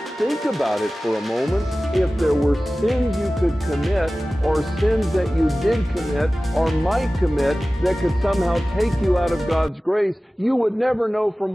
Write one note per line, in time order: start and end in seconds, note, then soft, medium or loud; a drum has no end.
0.00 0.97 D3 medium
0.00 0.27 F3 medium
0.00 0.97 F3 medium
0.00 0.97 A#3 medium
0.00 0.27 D4 medium
0.00 0.97 F4 medium
0.00 0.27 A#4 medium
0.00 0.27 F5 medium
0.00 0.99 A#5 medium
0.00 1.01 A#5 loud
0.00 riser medium
0.06 0.13 A#3 medium
0.06 kick loud
0.06 snare medium
0.06 closed hi-hat medium
0.06 shaker soft
0.18 0.24 A#3 medium
0.18 snare medium
0.18 closed hi-hat soft
0.18 shaker soft
0.30 1.45 F3 medium
0.30 1.45 D4 medium
0.30 1.45 A#4 medium
0.30 0.36 A#4 loud
0.30 1.45 D5 medium
0.30 snare medium
0.30 open hi-hat loud
0.30 shaker medium
0.42 0.49 A#1 medium
0.42 0.48 A#3 medium
0.42 snare medium
0.42 closed hi-hat soft
0.42 shaker soft
0.53 0.60 A#3 medium
0.53 kick loud
0.53 snare loud
0.53 closed hi-hat medium
0.53 shaker soft
0.59 snare medium
0.65 0.72 G4 medium
0.65 snare medium
0.65 closed hi-hat soft
0.65 shaker soft
0.71 snare medium
0.77 0.85 A#1 loud
0.77 0.84 A#3 medium
0.77 snare loud
0.77 open hi-hat loud
0.77 shaker medium
0.83 snare medium
0.89 0.96 A#1 medium
0.89 0.95 A#3 medium
0.89 snare medium
0.89 closed hi-hat medium
0.89 shaker soft
0.95 snare loud
1.01 snare medium
1.13 snare medium
1.24 snare medium
1.36 snare medium
1.48 9.68 D3 medium
1.48 9.00 F3 medium
1.48 2.16 F3 medium
1.48 5.22 A3 medium
1.48 2.16 E4 medium
1.48 3.35 E4 medium
1.48 1.54 F4 loud
1.48 2.16 A4 medium
1.48 5.22 A4 medium
1.48 2.16 D5 medium
1.48 2.09 E5 loud
1.48 kick loud
1.48 closed hi-hat medium
1.48 crash loud
1.48 shaker soft
1.60 1.66 A3 medium
1.60 closed hi-hat soft
1.60 shaker soft
1.71 1.79 D2 loud
1.71 1.78 A3 medium
1.71 open hi-hat loud
1.71 shaker medium
1.83 1.91 D2 medium
1.83 1.90 D4 medium
1.83 closed hi-hat medium
1.83 shaker soft
1.95 2.02 A3 medium
1.95 kick loud
1.95 clap loud
1.95 closed hi-hat medium
1.95 shaker soft
2.07 2.13 A3 medium
2.07 closed hi-hat soft
2.07 shaker soft
2.19 2.26 D2 medium
2.19 3.34 F3 medium
2.19 3.34 E4 medium
2.19 2.25 F4 loud
2.19 3.34 A4 medium
2.19 2.91 C5 loud
2.19 3.34 E5 medium
2.19 open hi-hat loud
2.19 shaker medium
2.31 2.38 D2 medium
2.31 2.37 A3 medium
2.31 closed hi-hat medium
2.31 shaker soft
2.42 2.49 A3 medium
2.42 kick loud
2.42 closed hi-hat medium
2.42 shaker soft
2.54 2.61 D4 loud
2.54 closed hi-hat soft
2.54 shaker soft
2.66 2.73 D2 loud
2.66 2.73 A3 medium
2.66 open hi-hat loud
2.66 shaker medium
2.78 2.85 D2 medium
2.78 2.84 A3 medium
2.78 closed hi-hat medium
2.78 shaker soft
2.90 2.96 C4 medium
2.90 3.51 E5 loud
2.90 kick loud
2.90 clap loud
2.90 closed hi-hat medium
2.90 shaker soft
3.02 3.08 A3 medium
3.02 shaker soft
3.13 3.21 D2 medium
3.13 3.20 A3 medium
3.13 open hi-hat loud
3.13 shaker medium
3.25 3.32 D2 medium
3.25 3.32 A3 medium
3.25 closed hi-hat medium
3.25 shaker soft
3.37 4.05 F3 medium
3.37 4.05 E4 medium
3.37 4.05 A4 medium
3.37 3.43 A4 loud
3.37 4.05 E5 medium
3.37 kick loud
3.37 closed hi-hat medium
3.37 shaker soft
3.49 3.55 D4 medium
3.49 closed hi-hat soft
3.49 shaker soft
3.60 3.68 D2 medium
3.60 3.67 D4 medium
3.60 5.17 G5 loud
3.60 open hi-hat loud
3.60 shaker medium
3.72 3.80 D2 medium
3.72 3.79 F4 medium
3.72 closed hi-hat medium
3.72 shaker soft
3.84 3.91 D4 medium
3.84 kick loud
3.84 clap loud
3.84 closed hi-hat medium
3.84 shaker soft
3.96 4.02 D4 medium
3.96 closed hi-hat soft
3.96 shaker soft
4.08 4.15 D2 loud
4.08 5.23 F3 medium
4.08 5.23 E4 medium
4.08 4.14 A4 loud
4.08 5.23 A4 medium
4.08 5.23 D5 medium
4.08 open hi-hat loud
4.08 shaker medium
4.20 4.27 D2 medium
4.20 4.26 D4 medium
4.20 closed hi-hat medium
4.20 shaker soft
4.31 4.38 D4 medium
4.31 kick loud
4.31 clap soft
4.31 closed hi-hat medium
4.31 shaker soft
4.43 4.50 F4 loud
4.43 closed hi-hat soft
4.43 shaker soft
4.55 4.62 D2 loud
4.55 4.61 D4 medium
4.55 open hi-hat loud
4.55 shaker medium
4.67 4.74 D2 medium
4.67 4.73 D4 medium
4.67 closed hi-hat medium
4.67 shaker soft
4.79 4.85 E4 medium
4.79 kick loud
4.79 clap loud
4.79 closed hi-hat medium
4.79 shaker soft
4.91 4.97 D4 medium
4.91 closed hi-hat soft
4.91 shaker soft
5.02 5.10 D2 medium
5.02 5.09 D4 medium
5.02 open hi-hat loud
5.02 shaker medium
5.14 5.21 D2 medium
5.14 5.21 D4 medium
5.14 closed hi-hat medium
5.14 shaker soft
5.26 5.94 F3 medium
5.26 9.68 A#3 medium
5.26 5.94 D4 medium
5.26 5.32 A4 loud
5.26 5.94 A#4 medium
5.26 7.13 A#4 medium
5.26 5.94 D5 medium
5.26 5.98 F5 loud
5.26 kick loud
5.26 closed hi-hat medium
5.26 shaker soft
5.38 5.44 A#3 medium
5.38 closed hi-hat soft
5.38 shaker soft
5.49 5.57 A#1 medium
5.49 5.56 A#3 medium
5.49 open hi-hat loud
5.49 shaker medium
5.61 5.69 A#1 medium
5.61 5.68 F4 medium
5.61 closed hi-hat soft
5.61 shaker soft
5.73 5.80 A#3 medium
5.73 kick loud
5.73 clap loud
5.73 closed hi-hat medium
5.73 shaker soft
5.85 5.91 A#3 medium
5.85 closed hi-hat soft
5.85 shaker soft
5.97 6.04 A#1 medium
5.97 7.12 F3 medium
5.97 7.12 D4 medium
5.97 6.03 A4 loud
5.97 7.12 A#4 medium
5.97 7.12 F5 medium
5.97 6.58 G5 loud
5.97 open hi-hat loud
5.97 shaker medium
6.09 6.16 A#1 medium
6.09 6.15 A#3 medium
6.09 closed hi-hat medium
6.09 shaker soft
6.20 6.27 A#3 medium
6.20 kick loud
6.20 closed hi-hat medium
6.20 shaker soft
6.32 6.39 F4 loud
6.32 closed hi-hat soft
6.32 shaker soft
6.44 6.51 A#1 medium
6.44 6.50 A#3 medium
6.44 open hi-hat loud
6.44 shaker medium
6.56 6.63 A#1 medium
6.56 6.62 A#3 medium
6.56 closed hi-hat medium
6.56 shaker soft
6.67 6.74 F4 loud
6.67 7.29 A5 loud
6.67 kick loud
6.67 clap loud
6.67 closed hi-hat medium
6.67 shaker soft
6.80 6.86 A#3 medium
6.80 shaker soft
6.91 6.99 A#1 medium
6.91 6.98 A#3 medium
6.91 open hi-hat loud
6.91 shaker medium
7.03 7.10 A#1 medium
7.03 7.10 A#3 medium
7.03 closed hi-hat medium
7.03 shaker soft
7.15 7.83 F3 medium
7.15 7.83 D4 medium
7.15 7.83 A#4 medium
7.15 7.21 A#4 loud
7.15 7.83 F5 medium
7.15 9.02 A#5 medium
7.15 kick loud
7.15 closed hi-hat medium
7.15 shaker soft
7.27 7.33 A#3 medium
7.27 closed hi-hat soft
7.27 shaker soft
7.38 7.46 A#1 medium
7.38 7.45 A#3 medium
7.38 8.95 A#5 loud
7.38 open hi-hat loud
7.38 shaker medium
7.50 7.58 A#1 medium
7.50 7.57 G4 loud
7.50 closed hi-hat soft
7.50 shaker soft
7.62 7.69 A#3 medium
7.62 kick loud
7.62 clap loud
7.62 closed hi-hat medium
7.62 shaker soft
7.74 7.80 A#3 medium
7.74 closed hi-hat soft
7.74 shaker soft
7.86 7.93 A#1 loud
7.86 9.01 F3 medium
7.86 9.01 D4 medium
7.86 9.01 A#4 medium
7.86 7.92 A#4 loud
7.86 9.01 D5 medium
7.86 open hi-hat loud
7.86 shaker medium
7.98 8.05 A#1 medium
7.98 8.04 A#3 medium
7.98 closed hi-hat soft
7.98 shaker soft
8.09 8.16 A#3 medium
8.09 kick loud
8.09 clap soft
8.09 closed hi-hat medium
8.09 shaker soft
8.21 8.28 G4 loud
8.21 closed hi-hat soft
8.21 shaker soft
8.33 8.40 A#1 loud
8.33 8.39 A#3 medium
8.33 open hi-hat loud
8.33 shaker medium
8.45 8.52 A#1 medium
8.45 8.51 A#3 medium
8.45 closed hi-hat medium
8.45 shaker soft
8.56 8.63 F4 medium
8.56 kick loud
8.56 clap loud
8.56 closed hi-hat medium
8.56 shaker soft
8.69 8.75 A#3 medium
8.69 closed hi-hat soft
8.69 shaker soft
8.80 8.88 A#1 medium
8.80 8.87 A#3 medium
8.80 open hi-hat loud
8.80 shaker medium
8.92 8.99 A#1 medium
8.92 8.98 A#3 medium
8.92 closed hi-hat medium
8.92 shaker soft
9.04 9.68 G3 medium
9.04 9.68 D4 medium
9.04 9.68 G4 medium
9.04 9.68 A#4 medium
9.04 9.68 D5 medium
9.04 9.68 D5 loud
9.04 9.10 D5 loud
9.04 kick loud
9.04 closed hi-hat medium
9.04 shaker soft
9.16 9.22 G4 medium
9.16 closed hi-hat soft
9.16 shaker soft
9.27 9.35 G1 medium
9.27 9.34 G4 medium
9.27 open hi-hat loud
9.27 shaker medium
9.39 9.47 G1 medium
9.39 9.46 A#4 loud
9.39 closed hi-hat medium
9.39 shaker soft
9.51 9.58 G4 medium
9.51 kick loud
9.51 clap loud
9.51 closed hi-hat medium
9.51 shaker soft
9.63 9.68 G4 medium
9.63 closed hi-hat soft
9.63 shaker soft